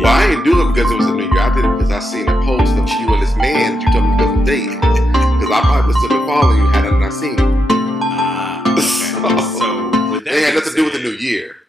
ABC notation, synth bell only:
X:1
M:4/4
L:1/16
Q:1/4=94
K:F
V:1 name="Synth bell"
f' z d' c' z c' d' z c'3 z3 c' z | a z a b z g a z a3 z3 b z | c' z c' d' z c' c' z d'3 z4 z | c' z a a2 z d'2 z4 c' z c' z |]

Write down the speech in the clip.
Well, I didn't do it because it was a new year. I did it because I seen a post of you and this man that you told me you wasn't dating. Because I probably would still been following you had I not seen him. Ah, okay. So- so with that, It had nothing to do with the new year.